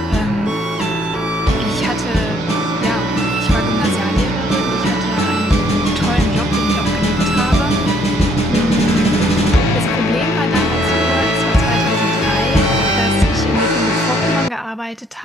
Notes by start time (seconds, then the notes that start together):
Already playing: E2 A2 E3 G#3 C#4 E4 C#5 B5
0.12 A1 E3, kick, snare, ride
0.46 A1 A4 C#6, ride
0.80 A1 E4 A5, snare, ride
1.13 A1 C#4 A4 D6, ride
1.46 B1 B2 B3 D4 A4 C#6, kick, snare, crash
1.54 D4 A4
1.62 D4 A4
1.69 D4 A4
1.76 D4 A4
1.81 F#3 D4 B5, snare, ride
1.86 A4
1.92 D4 A4
2.01 D4 A4
2.07 D4 A4
2.14 A1 F#3 D4 A4 B4, kick, snare, ride
2.24 D4 A4
2.32 D4 A4
2.39 D4 A4
2.47 A3 D4 A4 D6, snare, ride
2.54 D4 A4
2.61 D4 A4
2.70 D4 A4
2.77 D4 A4
2.82 B1 D4 F#4 C#5 B5, snare, ride
2.87 A4
2.94 D4 A4
3.02 D4 A4
3.08 D4 A4
3.15 B1 D4 A4 E6, snare, ride
3.24 D4 A4
3.31 D4 A4
3.39 D4 A4
3.48 B1 B2 D4 A4 D5 D6, kick, snare, ride
3.55 D4 A4
3.63 D4 A4
3.71 D4 A4
3.79 F#3 D4 A4 B4, snare, ride
3.83 F#2 D4 C#6
3.88 A4
3.95 D4 A4
4.02 D4 A4
4.09 D4 A4
4.16 B1 F#3 D4 A4, kick, snare, ride
4.26 D4 A4
4.32 D4 A4
4.42 D4 A4
4.49 B1 A3 D4 A4 D6, snare, ride
4.56 D4 A4
4.64 D4 A4
4.71 D4 A4
4.80 B1 D4 F#4 A4 B5
4.84 D4, snare, ride
4.89 A4
4.95 D4 A4
5.04 D4 A4
5.10 D4 A4
5.17 F#2 D4 A4 E6, snare, ride
5.25 D4 A4
5.34 D4 A4
5.41 D4 A4
5.50 E1 E2 E3 D4 G#4 B4 D6, kick, snare
5.58 D4 G#4
5.66 D4 G#4, snare
5.73 D4 G#4
5.83 B2 D4 G#4 C#6, snare
5.88 D4 G#4
5.96 D4 G#4
6.01 D4, snare
6.06 G#4
6.12 D4 G#4
6.17 D2 E3 D4 G#4 D5, kick, snare
6.28 D4 G#4
6.34 D4 G#4, snare
6.42 D4 G#4
6.50 G#3 D4 G#4 D6, snare
6.58 D4 G#4
6.66 D4 G#4, snare
6.74 D4 G#4
6.81 E1 D4 G#4 D5 B5, snare
6.85 D4 E4
6.90 G#4
6.98 D4 G#4
7.02 D4 G#4, snare
7.12 D4 G#4
7.19 E1 D4 G#4 E6, snare
7.28 D4 G#4
7.36 D4 G#4, snare
7.44 D4 G#4
7.52 E1 E2 D4 G#4 E5 D6, kick, snare
7.60 D4 G#4
7.68 D4 G#4, snare
7.76 D4 G#4
7.84 B1 B2 D4 G#4 C#5 B5, snare
7.91 D4 G#4
7.99 D4 G#4
8.03 D4 G#4, snare
8.14 D4 G#4
8.19 E1 E3 D4 G#4, kick, snare
8.29 D4 G#4
8.36 D4 G#4, snare
8.45 D4 G#4
8.53 E1 G#3 D4 G#4 B4, snare
8.60 D4 G#4
8.68 D4 G#4, snare
8.77 D4 G#4, snare
8.84 E1 D4 E4 G#4, snare
8.92 D4 G#4, snare
8.98 D4 G#4
9.03 snare
9.07 D4 G#4
9.12 D4 G#4, snare
9.20 E1 D4 B4, snare
9.24 G#4
9.28 D4 G#4, snare
9.37 D4 G#4, snare
9.45 D4 G#4, snare
9.53 A1 A2 A3 C#4 E4 A4 C#5 E5 C#6, kick, crash
9.87 A1 A3 C#4 E4 A4 C#5, ride
10.20 A1 E3 A3 C#4 E4 A4 C#5 E5, ride
10.53 E1 A3 C#4 E4 A4 C#5 E5, snare, ride
10.87 E2 A3 C#4 E4 A4 C#5, ride
11.20 A1 A3 C#4 E4 A4 C#5, ride
11.54 A1 A2 A3 C#4 E4 A4 C#5 G#5, kick, ride
11.87 A1 A3 C#4 E4 A4 C#5 A5, ride
12.21 F#1 E3 A3 C#4 E4 A4 C#5 G#5, ride
12.54 A3 C#4 E4 A4 C#5 G5, kick, snare, ride
12.88 G1 G3 D4 G4 D5, ride
13.21 D2 D3 A3 D4 A4, kick, ride
13.54 A1 A2 A3 C#4 E4 A4 C#5 G#5 C#6, ride
13.88 A1 A3 C#4 E4 A4, ride
14.21 A1 E3 A3 C#4 E4 A4 E5, ride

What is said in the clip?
Ähm, ich hatte ja ich war Gymnasiallehrerin, ich hatte einen tollen Job, den ich auch geliebt habe. Mm, das Problem war damals nur, das war 2003, dass ich in Mecklenburg-Vorpommern gearbeitet